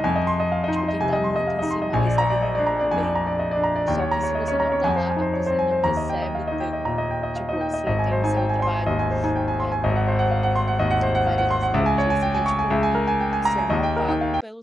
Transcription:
0.04 F2 G#5
0.16 D#5
0.27 C6
0.40 D#5
0.52 F5
0.64 D#5
0.68 D#4
0.76 C6
0.88 D#5
1.00 C3 G#5
1.13 D#5
1.24 C6
1.36 D#5
1.47 F5
1.59 D#4 D#5
1.71 C6
1.82 D#5
1.93 A#1 G#5
2.06 D5
2.18 A#5
2.30 D5
2.42 D#5
2.55 D4 D5
2.67 A#5
2.79 D5
2.91 F2 G#5
3.03 D5
3.15 A#5
3.27 D5
3.39 D#5
3.51 D5
3.56 D4
3.64 A#5
3.76 D5
3.87 D#2 G5
3.99 C#5
4.11 A#5
4.23 C#5
4.35 D#5
4.48 C#4 C#5
4.60 A#5
4.72 C#5
4.84 F2 G#5
4.96 C5
5.09 G#5
5.17 D#4
5.21 C5
5.34 C#5
5.46 C4 C5
5.59 G#5
5.71 C5
5.84 D#2 A#5
5.97 D#5
6.10 G5
6.22 D#5
6.35 F5
6.47 D#5
6.52 D#4
6.60 G5
6.73 D#5
6.85 A#2 A#5
6.98 D#5
7.11 G5
7.23 D#5
7.36 F5
7.49 D#5
7.53 D#4
7.61 G5
7.74 D#5
7.87 G#1 D#5
7.99 G#5
8.12 C5
8.24 D#4 G#5
8.36 G5
8.49 G#5
8.62 C6
8.75 G#5
8.86 D#2 D#5
8.99 G#5
9.11 C5
9.24 D#4 G#5
9.36 G5
9.48 G#5
9.60 C6
9.72 G#5
9.84 G#1 D#5
9.96 F#5
10.08 C5
10.19 F#5
10.31 F5
10.43 F#5
10.56 C6
10.68 F#5
10.79 D#2 D#5
10.91 F#5
11.02 C5
11.15 F#5
11.27 F5
11.38 F#5
11.51 C6
11.63 F#5
11.74 C#2 E5
11.86 G#5
11.98 C#5
12.10 G#5
12.22 G5
12.34 G#5
12.46 C#6
12.59 G#5
12.70 C#2 E5
12.83 G#5
12.95 A#4
13.07 G#5
13.20 G5
13.33 G#5
13.45 A#5
13.58 G#5
13.70 D#2 D#5
13.83 G5
13.96 A#4
14.08 D#4 G5
14.21 F5
14.34 G5

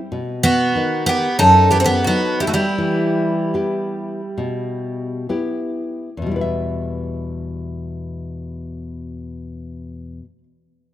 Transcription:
0.12 B2
0.43 B3 F#4
0.75 D#3 B3 D#4
1.06 B3 G4
1.39 F#2 D#4 A4
1.71 B3 G4
1.80 C4 A4
1.84 B3 G4
2.04 F#3 B3 D#4 F#4
2.40 G3 E4
2.47 A3 F#4
2.54 G3 E4
2.78 E3
3.54 B3 E4 G4
4.38 B2
5.29 B3 E4 G4
6.17 E2
6.22 B2
6.26 G3
6.31 E4
6.36 B4
6.41 E5

